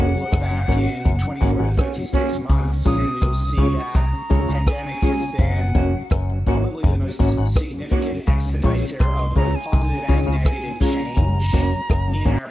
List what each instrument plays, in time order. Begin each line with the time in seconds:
Already playing: fingered electric bass F1, clean electric guitar A#3 C#4 F#4, reed electric piano C#4 F#4 A#4 C#5, flute F#5
0.15 tonewheel organ F#2 C#3
0.31 fingered electric bass F#1, clav F#2, kick, cross-stick, closed hi-hat
0.51 tonewheel organ F#2 C#3, closed hi-hat
0.68 fingered electric bass G#1, clav G#2, clean electric guitar A#3 C#4 F#4, tonewheel organ A#3 C#4 F#4, reed electric piano C#4 F#4 A#4 C#5, kick, closed hi-hat
0.88 closed hi-hat
1.05 fingered electric bass F#1, clav F#2, kick, closed hi-hat
1.23 tonewheel organ F#2 C#3, closed hi-hat
1.41 fingered electric bass G#1, clav G#2, clean electric guitar A#3 C#4 F#4, tonewheel organ A#3 C#4 F#4, reed electric piano C#4 F#4 A#4 C#5, kick, closed hi-hat
1.59 fingered electric bass G#1, clav G#2, tonewheel organ C#4 F#4
1.77 trombone C#4, kick, cross-stick, closed hi-hat
1.96 tonewheel organ F#2 C#3, closed hi-hat
2.13 clean electric guitar A#3 C#4 F#4, tonewheel organ A#3 C#4 F#4, reed electric piano C#4 F#4 A#4 C#5, trombone C#4, kick, closed hi-hat
2.31 tonewheel organ F#2 C#3, closed hi-hat
2.50 fingered electric bass C#2, clav C#3, kick, closed hi-hat
2.67 tonewheel organ C#3, closed hi-hat
2.85 fingered electric bass A#1, clav A#2, clean electric guitar G#3 C#4 F4, tonewheel organ G#3 C#4 F4, reed electric piano C#4 F4 G#4 C#5, flute D#6, kick, closed hi-hat
3.04 tonewheel organ C#3
3.21 fingered electric bass C2, clav C3, kick, cross-stick, closed hi-hat
3.40 tonewheel organ C#3, closed hi-hat
3.57 fingered electric bass C#2, clav C#3, tonewheel organ G#3 C#4 F4, clean electric guitar G#3 C#4 F4, reed electric piano C#4 F4 G#4 C#5, flute C#6, kick, closed hi-hat
3.77 closed hi-hat
3.94 fingered electric bass C2, clav C3, flute A#5, kick, closed hi-hat
4.12 tonewheel organ C#3, closed hi-hat
4.30 fingered electric bass C#2, clav C#3, tonewheel organ G#3 C#4 F4, clean electric guitar G#3 C#4 F4, reed electric piano C#4 F4 G#4 C#5, kick, closed hi-hat
4.48 fingered electric bass C#2, clav C#3, tonewheel organ C#4 F4
4.67 flute G#5, kick, cross-stick, closed hi-hat
4.85 tonewheel organ C#3, closed hi-hat
5.01 clean electric guitar G#3 C#4 F4, tonewheel organ G#3 C#4 F4, reed electric piano C#4 F4 G#4 C#5, kick, closed hi-hat
5.21 tonewheel organ C#3
5.39 fingered electric bass F#1, clav F#2, flute F#5, kick, closed hi-hat
5.57 tonewheel organ F#2 C#3, closed hi-hat
5.75 fingered electric bass F1, clav F2, clean electric guitar A#3 C#4 F#4, tonewheel organ A#3 C#4 F#4, reed electric piano C#4 F#4 A#4 C#5, kick, closed hi-hat
5.94 tonewheel organ F#2 C#3
6.10 fingered electric bass F#1, clav F#2, kick, cross-stick, closed hi-hat
6.29 tonewheel organ F#2 C#3, closed hi-hat
6.46 fingered electric bass G#1, clav G#2, clean electric guitar A#3 C#4 F#4, tonewheel organ A#3 C#4 F#4, reed electric piano C#4 F#4 A#4 C#5, kick, closed hi-hat
6.66 closed hi-hat
6.83 fingered electric bass F#1, clav F#2, kick, closed hi-hat
7.01 tonewheel organ F#2 C#3, closed hi-hat
7.19 fingered electric bass G#1, clav G#2, clean electric guitar A#3 C#4 F#4, tonewheel organ A#3 C#4 F#4, reed electric piano C#4 F#4 A#4 C#5, kick, closed hi-hat
7.37 fingered electric bass G#1, clav G#2, tonewheel organ C#4 F#4
7.56 kick, cross-stick, closed hi-hat
7.74 tonewheel organ F#2 C#3, closed hi-hat
7.90 clean electric guitar A#3 C#4 F#4, tonewheel organ A#3 C#4 F#4, reed electric piano C#4 F#4 A#4 C#5, kick, closed hi-hat
8.10 tonewheel organ F#2 C#3
8.27 fingered electric bass C#2, clav C#3, kick, closed hi-hat
8.46 tonewheel organ C#3, closed hi-hat
8.63 fingered electric bass A#1, clav A#2, clean electric guitar G#3 C#4 F4, tonewheel organ G#3 C#4 F4, reed electric piano C#4 F4 G#4 C#5, flute C#6, kick, closed hi-hat
8.83 tonewheel organ C#3
8.99 fingered electric bass C2, clav C3, flute C6, kick, cross-stick, closed hi-hat
9.18 tonewheel organ C#3, cross-stick, closed hi-hat
9.36 fingered electric bass C#2, clav C#3, clean electric guitar G#3 C#4 F4, tonewheel organ G#3 C#4 F4, reed electric piano C#4 F4 G#4 C#5, flute A#5, kick, closed hi-hat
9.55 flute G#5
9.72 fingered electric bass C2, clav C3, kick, closed hi-hat
9.91 tonewheel organ C#3, closed hi-hat
10.08 fingered electric bass C#2, clav C#3, clean electric guitar G#3 C#4 F4, tonewheel organ G#3 C#4 F4, reed electric piano C#4 F4 G#4 C#5, kick, closed hi-hat
10.26 fingered electric bass C#2, clav C#3, tonewheel organ C#4 F4, closed hi-hat
10.45 flute G#5, kick, cross-stick, closed hi-hat
10.63 tonewheel organ C#3, closed hi-hat
10.80 clean electric guitar G#3 C#4 F4, tonewheel organ G#3 C#4 F4, reed electric piano C#4 F4 G#4 C#5, flute A#5, kick, closed hi-hat
10.99 tonewheel organ C#3
11.17 fingered electric bass F#1, clav F#2, kick, closed hi-hat
11.35 tonewheel organ F#2 C#3, closed hi-hat
11.53 fingered electric bass F1, clav F2, clean electric guitar A#3 C#4 F#4, tonewheel organ A#3 C#4 F#4, reed electric piano C#4 F#4 A#4 C#5, kick, closed hi-hat
11.72 tonewheel organ F#2 C#3, closed hi-hat
11.89 fingered electric bass F#1, clav F#2, kick, cross-stick, closed hi-hat
12.08 tonewheel organ F#2 C#3, closed hi-hat
12.25 fingered electric bass G#1, clav G#2, clean electric guitar A#3 C#4 F#4, tonewheel organ A#3 C#4 F#4, reed electric piano C#4 F#4 A#4 C#5, kick, closed hi-hat